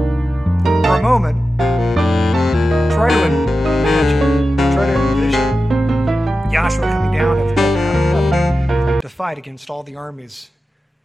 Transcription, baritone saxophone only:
1.60 C3
1.78 A#2
1.97 A2
2.34 C3
2.54 A#2
3.09 D#3
3.29 C#3
3.47 C3
3.84 D#3
4.02 D3
4.58 C#3
4.77 C3
5.14 C#3
5.33 C3
7.57 G3
7.76 F3
8.13 G3
8.32 F3

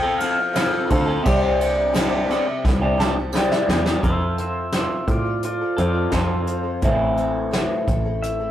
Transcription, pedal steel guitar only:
Already playing: G5
0.18 F5
0.90 C5
4.04 C5 E5
4.40 C5 E5
4.75 C5 E5
5.10 F4 D5
5.45 F4 D5
5.80 F4 D5
6.15 C5
8.22 E5

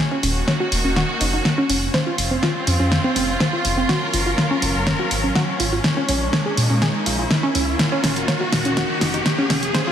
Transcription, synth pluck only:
0.11 C#4
0.23 C#4
0.48 C#5
0.60 F#4
0.85 C#4
0.96 F#4
1.21 D#4
1.33 D#4
1.58 C#4
1.70 C#4
1.94 C5
2.07 F4
2.31 C4
2.43 F4
2.67 C#4
2.80 C#4
3.04 C4
3.16 C4
3.40 C5
3.53 F4
3.77 C4
3.89 F#4
4.14 F4
4.26 F4
4.51 C#4
4.62 C#4
4.87 C#5
4.99 F#4
5.24 C#4
5.36 F#4
5.60 F4
5.72 F4
5.97 C#4
6.09 C#4
6.33 C#5
6.46 G#4
6.70 C#4
6.82 G#4
7.06 F4
7.19 F4
7.43 C#4
7.55 C#4
7.92 C#4
8.04 C#4
8.28 C#5
8.41 F#4
8.65 C#4
8.77 F#4
9.01 D#4
9.14 D#4
9.38 C#4
9.50 C#4
9.74 C5
9.87 F4

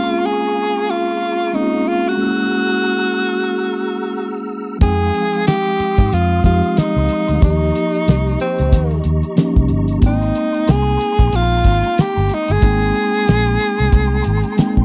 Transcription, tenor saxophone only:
Already playing: F4
0.26 G#4
0.90 F4
1.55 D#4
1.88 F4
2.08 F#4
4.82 G#4
5.47 G4
6.14 F4
6.45 F4
6.78 D#4
7.44 D#4
8.41 C4
10.06 D#4
10.71 G#4
11.36 F4
12.01 G4
12.34 D#4
12.52 G#4

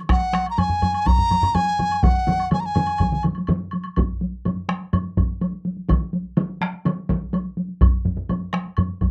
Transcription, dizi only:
0.11 F#5
0.50 A#5
0.59 G#5
1.07 A#5
1.55 G#5
2.03 F#5
2.53 G#5
2.60 A#5
2.66 G#5

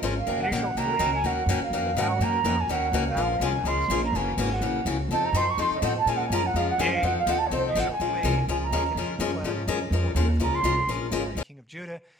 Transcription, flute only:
0.18 F5
0.42 F#5
0.53 F#5
0.77 A#5
1.14 G#5
1.26 F#5
1.62 F5
1.99 F#5
2.23 A#5
2.60 G#5
2.71 F#5
3.08 F5
3.43 G#5
3.67 C6
4.04 A#5
4.15 G#5
4.53 F#5
5.11 A5
5.24 A#5
5.36 C6
5.49 C#6
5.60 C6
5.73 D#5
5.84 F#5
5.97 A5
6.08 G#5
6.16 F#5
6.25 G#5
6.33 A#5
6.46 F#5
6.56 F5
6.69 F#5
6.80 G#5
6.93 F5
7.04 F#5
7.18 F5
7.30 F#5
7.38 A5
7.46 C#5
7.53 C5
7.67 D#5
7.79 F#5
7.91 G#5
8.50 G#5
8.62 A#5
10.42 A#5
10.54 C6

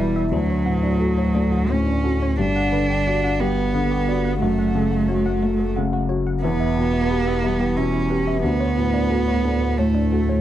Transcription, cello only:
Already playing: G3
0.34 F#3
1.71 C#4
2.40 D4
3.40 B3
4.41 A3
6.43 B3
7.77 C#4
8.43 B3
9.78 A3

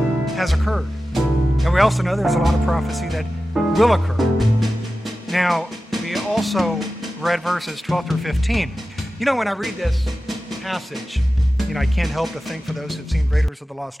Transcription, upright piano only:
Already playing: D3 G3 B3 E4 E5
1.16 D3 G3 B3 E4
2.25 D3 A3 B3 F4
3.55 E3 G#3 D4 G#4
4.19 C3 A3 B3 G4

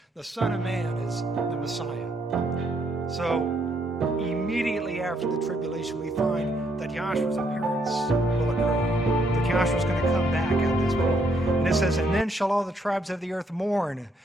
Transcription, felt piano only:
0.41 A#1 A#2 D4 F4 A#4 F5
1.37 D4 F4 A#4 F5
2.32 F1 F2 C4 F4 A4 F5
3.29 C4 F4 A4 F5
4.00 D#2 D#3 A#3 D#4 G4 D#5
5.22 A#3 D#4 F#4 A#4
5.28 G4
6.17 D2 D3 A3 D4 F#4 D5
7.13 A3 D4 F#4 C5
7.38 F#5 D6
7.63 C5 A5
7.86 A4 F#5
8.09 A#2 A#3 D4 F4 D5
8.57 A#3 D4 F4 D5
9.06 A#3 D4 F4 A4
9.53 A#3 D4 F4 C5
10.02 A3 C4 F4 C5
10.50 A3 C4 F4 G4
10.98 A3 C4 F4 B4
11.05 C5
11.46 A3 C4 F4 C5
11.70 D#3 A#3 D#4 G4 D#5

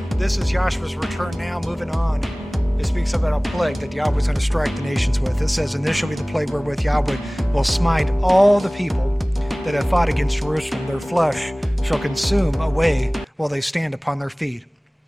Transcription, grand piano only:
0.11 F1
0.41 F1
0.72 F1
1.02 F1
1.32 F1
1.63 E1
2.08 E1
2.23 E1
2.54 E1
2.84 E1
3.14 E1
3.45 E1
3.75 E1
4.05 G1
4.50 G1
4.65 G1
4.96 G1
5.26 G1
5.56 G1
5.87 G1
6.17 G1
6.48 A#1
6.93 A#1
7.08 A#1
7.38 A#1
7.69 C2
7.99 C2
8.29 C2
8.60 C2
8.90 C2
9.36 C2
9.51 C2
9.81 C2
10.11 C2
10.41 C2
10.72 C2
11.02 C2
11.32 C2
11.78 C2
11.93 C2
12.23 C2
12.53 C2
12.84 C2
13.14 C2

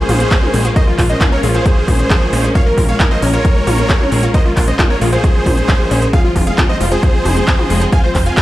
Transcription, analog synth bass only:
0.09 A#1
0.54 A#1
0.98 A#1
1.43 A#1
1.88 A#1
2.33 A#1
2.78 A#1
3.22 A#1
3.67 A#1
4.12 A#1
4.57 A#1
5.01 A#1
5.46 A#1
5.91 A#1
6.36 F1
6.80 F1
7.25 F1
7.70 F1
8.15 F1

